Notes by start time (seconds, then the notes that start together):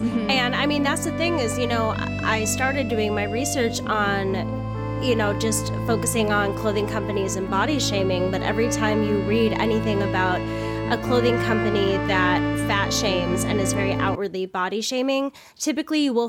Already playing: A1 A2 F3 A3 D4 A4
0.08 G1 G2 B3 D5
0.34 D3
0.58 B3
0.81 D4
1.00 D5
1.27 B4
1.51 D5
1.73 B3
1.94 G2 E5
2.21 D3
2.44 B3
2.68 D4
2.89 D5 F5
3.15 B4
3.37 D5
3.60 B3
3.81 A1 A2 C4 C5
4.06 E3
4.29 A3
4.52 C4
4.75 D4 A4
4.97 C4
5.21 A4
5.43 A3
5.66 A2 E4
5.89 E3
6.13 A3
6.35 C4
6.58 A4
6.80 C4
7.02 A4
7.25 A3
7.46 A1 A2 C#4 C#5
7.70 E3
7.93 A3
8.16 C#4
8.37 D4 A4
8.60 C#5
8.82 A4
9.04 A3
9.27 A2 E4
9.50 E3
9.72 A3
9.95 C#4
10.17 A4
10.39 C#4
10.62 A4
10.83 A3
11.03 A1 A2 F4 D5
11.28 F3
11.50 A3
11.72 D4
11.91 D4 A4
12.14 D4
12.37 A4
12.60 A3
12.80 A2 C4
13.06 F3
13.27 A3
13.51 D4
13.75 A4
13.98 D4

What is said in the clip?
Mm-hmm. And I mean, that's the thing is, you know, I started doing my research on, you know, just focusing on clothing companies and body shaming. But every time you read anything about a clothing company that fat shames and is very outwardly body shaming, typically you will